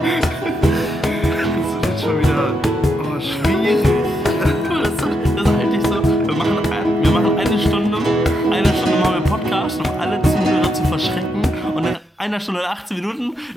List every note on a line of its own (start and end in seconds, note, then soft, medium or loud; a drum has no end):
0.00 0.60 B2 medium
0.00 2.02 E3 medium
0.00 0.22 E4 soft
0.00 0.22 F#4 soft
0.04 0.22 B3 soft
0.20 0.41 F#4 medium
0.20 muted nylon-string guitar stroke medium
0.20 cajon bass medium
0.20 cajon slap loud
0.42 0.62 B3 soft
0.42 0.62 E4 soft
0.42 0.62 F#4 soft
0.42 0.61 G4 medium
0.61 0.82 E2 medium
0.61 0.82 B2 medium
0.61 0.82 E3 medium
0.61 0.82 G#3 medium
0.61 0.82 B3 medium
0.61 0.82 E4 medium
0.61 1.42 G#4 medium
0.61 cajon bass medium
0.83 1.02 E3 soft
0.83 1.03 G#3 soft
0.83 1.02 B3 soft
0.83 1.02 E4 medium
1.02 2.21 G#3 medium
1.02 muted nylon-string guitar stroke medium
1.02 cajon slap loud
1.24 1.43 E3 soft
1.24 1.43 G#3 soft
1.24 1.43 B3 soft
1.24 1.43 E4 soft
1.24 cajon bass medium
1.43 1.63 E2 medium
1.43 1.63 B2 medium
1.43 1.63 E3 medium
1.43 1.63 G#3 medium
1.43 1.63 B3 medium
1.43 1.62 E4 medium
1.43 cajon slap soft
1.63 1.83 E3 soft
1.63 1.83 G#3 soft
1.63 1.83 B3 soft
1.63 1.83 E4 soft
1.83 2.03 G#2 medium
1.83 2.03 C#5 loud
1.83 muted nylon-string guitar stroke medium
1.83 cajon slap medium
2.03 2.23 A2 medium
2.03 2.23 E3 soft
2.03 2.23 G#3 soft
2.03 2.23 B3 soft
2.03 2.23 E4 soft
2.03 2.22 A#4 loud
2.22 2.43 B2 medium
2.22 2.43 E3 medium
2.22 2.43 B3 medium
2.22 2.44 E4 medium
2.22 2.43 F#4 medium
2.22 2.36 B4 medium
2.22 cajon bass medium
2.37 2.48 C#5 loud
2.44 2.64 B3 soft
2.44 2.63 E4 soft
2.44 2.62 F#4 soft
2.49 2.63 B4 medium
2.63 3.43 E3 medium
2.63 3.03 B3 soft
2.63 3.03 E4 soft
2.63 3.03 F#4 medium
2.63 2.84 A4 loud
2.63 cajon slap loud
2.83 3.04 G#4 medium
2.83 cajon bass medium
3.04 3.82 B2 medium
3.04 3.24 A4 loud
3.04 muted nylon-string guitar stroke medium
3.24 3.44 C#4 medium
3.44 3.64 C#3 medium
3.44 3.63 E3 soft
3.44 3.64 B3 medium
3.44 3.64 E4 soft
3.44 3.63 F#4 medium
3.44 cajon bass medium
3.44 cajon slap loud
3.64 3.84 D#3 medium
3.64 3.84 B3 soft
3.64 3.84 E4 soft
3.64 3.83 F#4 soft
3.64 3.83 G#4 medium
3.64 cajon slap soft
3.84 4.03 E2 medium
3.84 4.04 B2 medium
3.84 4.04 E3 medium
3.84 4.04 G#3 medium
3.84 4.04 B3 medium
3.84 4.03 F#4 medium
3.84 4.04 G#4 loud
3.84 cajon bass medium
4.05 4.24 E3 soft
4.05 4.24 G#3 soft
4.05 4.23 B3 soft
4.05 4.23 F#4 soft
4.05 cajon slap soft
4.24 4.64 E3 soft
4.24 4.64 G#3 soft
4.24 4.64 B3 soft
4.24 4.43 E4 medium
4.24 4.63 F#4 medium
4.24 cajon slap loud
4.44 5.04 E4 loud
4.44 cajon bass medium
4.65 5.44 E2 medium
4.65 muted nylon-string guitar stroke medium
4.65 cajon slap soft
4.85 cajon slap loud
4.99 cajon slap medium
5.04 5.24 E3 soft
5.04 5.24 G#3 medium
5.04 5.24 B3 medium
5.04 5.23 F#4 medium
5.24 5.44 E3 soft
5.24 5.44 G#3 soft
5.24 5.44 B3 soft
5.24 5.43 F#4 soft
5.24 5.43 B4 medium
5.24 cajon bass medium
5.44 5.64 E2 medium
5.44 5.64 B2 medium
5.44 5.64 E3 medium
5.44 5.64 G#3 medium
5.44 5.63 B3 medium
5.44 5.63 E4 medium
5.44 cajon bass medium
5.64 5.84 E3 soft
5.64 5.84 G#3 soft
5.64 5.84 B3 soft
5.64 5.83 E4 soft
5.64 cajon slap soft
5.84 6.24 E3 soft
5.84 6.24 G#3 soft
5.84 6.24 B3 soft
5.84 6.23 E4 soft
5.84 cajon slap loud
6.03 6.23 E3 soft
6.03 6.23 G#3 soft
6.03 6.23 B3 soft
6.03 6.23 E4 medium
6.03 cajon bass medium
6.24 muted nylon-string guitar stroke soft
6.24 cajon slap soft
6.31 6.34 B2 soft
6.31 6.34 E3 soft
6.31 6.35 G#3 soft
6.31 6.35 B3 soft
6.31 6.35 E4 soft
6.35 6.38 B2 soft
6.35 6.39 E3 medium
6.35 6.39 G#3 medium
6.35 6.39 B3 medium
6.35 6.40 E4 medium
6.40 6.43 B2 medium
6.40 6.43 E3 medium
6.40 6.43 G#3 medium
6.40 6.44 B3 medium
6.40 6.44 E4 medium
6.44 6.64 E2 medium
6.44 6.64 B2 medium
6.44 6.63 E3 medium
6.44 6.63 G#3 medium
6.44 6.64 B3 medium
6.44 6.64 E4 medium
6.64 6.83 E3 soft
6.64 6.84 G#3 soft
6.64 6.84 B3 soft
6.64 6.84 E4 medium
6.64 cajon slap medium
6.85 7.04 E3 soft
6.85 7.04 G#3 soft
6.85 7.04 B3 soft
6.85 7.04 E4 soft
7.04 7.24 E2 medium
7.04 7.24 B2 medium
7.04 7.24 E3 medium
7.04 7.24 G#3 medium
7.04 7.24 B3 medium
7.04 7.23 E4 medium
7.04 cajon bass medium
7.24 7.44 E3 soft
7.24 7.44 G#3 soft
7.24 7.44 B3 soft
7.24 7.43 E4 medium
7.44 7.84 E3 soft
7.44 7.84 G#3 soft
7.44 7.84 B3 soft
7.44 7.84 E4 soft
7.44 cajon slap loud
7.63 7.83 E3 soft
7.63 7.83 G#3 soft
7.63 7.83 B3 medium
7.63 7.83 E4 medium
7.63 cajon bass medium
7.85 muted nylon-string guitar stroke medium
7.85 cajon slap soft
7.95 7.98 B2 soft
7.95 7.99 E3 soft
7.95 7.99 G#3 soft
7.95 8.00 B3 soft
7.95 8.00 E4 soft
8.00 8.03 B2 medium
8.00 8.04 E3 medium
8.00 8.04 G#3 medium
8.00 8.04 B3 medium
8.00 8.04 E4 medium
8.04 8.24 E2 medium
8.04 8.24 B2 medium
8.04 8.23 E3 medium
8.04 8.24 G#3 medium
8.04 8.24 B3 medium
8.04 8.24 E4 medium
8.24 8.44 E3 soft
8.24 8.44 G#3 soft
8.24 8.44 B3 soft
8.24 8.43 E4 soft
8.24 cajon bass medium
8.24 cajon slap medium
8.44 8.64 E3 soft
8.44 8.64 G#3 soft
8.44 8.63 B3 soft
8.44 8.64 E4 soft
8.64 8.83 B2 medium
8.64 8.84 F#3 medium
8.64 8.84 B3 medium
8.64 8.84 D#4 medium
8.64 8.83 F#4 medium
8.64 cajon bass medium
8.72 8.75 F#3 medium
8.72 8.76 B3 medium
8.72 8.76 D#4 medium
8.72 8.76 F#4 medium
8.76 8.80 F#3 medium
8.76 8.80 B3 medium
8.76 8.80 D#4 medium
8.76 8.81 F#4 medium
8.81 8.84 F#3 medium
8.81 8.84 B3 medium
8.81 9.03 F#4 soft
8.81 cajon slap soft
8.85 9.04 B2 medium
8.85 9.04 F#3 medium
8.85 9.04 B3 soft
8.85 9.04 D#4 soft
9.04 9.43 B3 soft
9.04 9.44 D#4 medium
9.04 9.43 F#4 medium
9.04 muted nylon-string guitar stroke medium
9.04 cajon slap loud
9.25 9.44 B3 soft
9.25 9.44 D#4 soft
9.25 9.44 F#4 soft
9.25 cajon bass medium
9.44 9.63 B2 medium
9.44 9.64 F#3 medium
9.44 9.63 B3 medium
9.44 9.63 D#4 medium
9.44 9.62 F#4 medium
9.44 muted nylon-string guitar stroke medium
9.63 9.83 B3 soft
9.63 9.83 D#4 soft
9.63 9.83 F#4 soft
9.84 10.03 F#3 medium
9.84 10.04 B3 medium
9.84 10.04 D#4 medium
9.84 10.04 F#4 medium
9.84 muted nylon-string guitar stroke medium
9.84 cajon slap loud
10.03 10.23 B3 soft
10.03 10.23 D#4 soft
10.03 10.23 F#4 soft
10.23 10.43 B2 medium
10.23 10.43 F#3 medium
10.23 10.43 B3 medium
10.23 10.43 D#4 medium
10.23 10.42 F#4 medium
10.23 cajon bass medium
10.36 10.39 F#3 soft
10.36 10.39 B3 medium
10.36 10.40 D#4 medium
10.36 10.40 F#4 medium
10.40 10.44 F#3 medium
10.40 10.44 B3 medium
10.40 10.63 D#4 soft
10.40 10.63 F#4 soft
10.44 10.63 B2 medium
10.44 10.64 F#3 medium
10.44 10.62 B3 soft
10.44 cajon slap soft
10.63 11.04 B3 soft
10.63 11.04 D#4 soft
10.63 11.04 F#4 medium
10.63 muted nylon-string guitar stroke soft
10.63 cajon slap medium
10.83 11.02 B3 soft
10.83 11.03 D#4 soft
10.83 11.03 F#4 soft
10.83 cajon bass medium
11.03 11.22 B2 medium
11.03 11.22 F#3 medium
11.03 11.23 B3 medium
11.03 11.22 D#4 medium
11.03 11.21 F#4 medium
11.03 muted nylon-string guitar stroke medium
11.03 cajon slap soft
11.23 11.42 B3 soft
11.23 11.43 D#4 soft
11.23 11.42 F#4 soft
11.43 11.63 F#3 medium
11.43 11.64 B3 medium
11.43 11.64 D#4 medium
11.43 11.62 F#4 medium
11.43 muted nylon-string guitar stroke medium
11.43 cajon bass medium
11.43 cajon slap medium
11.63 11.82 B3 soft
11.63 11.83 D#4 soft
11.63 11.82 F#4 soft
11.83 11.95 B2 medium
11.83 11.95 F#3 medium
11.83 11.95 B3 medium
11.83 11.95 D#4 medium
11.83 11.95 F#4 medium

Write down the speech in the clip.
Das wird schon wieder oh, schwierig. Das ist, doch, das ist eigentlich so. Wir machen, ein, wir machen eine Stunde, eine Stunde machen wir Podcast, um alle Zuhörer zu verschrecken. Und nach einer Stunde und 18 Minuten